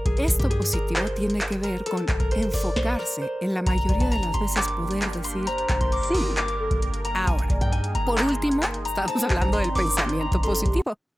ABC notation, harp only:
X:1
M:4/4
L:1/16
Q:1/4=133
K:Gm
V:1 name="Harp"
_A3 G A2 B2 c6 B2 | A3 B c2 d2 c2 B2 c2 z2 | b3 a b2 c'2 d'6 c'2 | b3 c' d'2 e'2 d'6 b2 |
_a3 g a2 b2 c'6 b2 | a3 b c'2 d'2 c'2 b2 c'2 z2 |]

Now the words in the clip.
esto positivo tiene que ver con enfocarse en la mayoría de las veces poder decir sí. Ahora, por último, estábamos hablando del pensamiento positivo.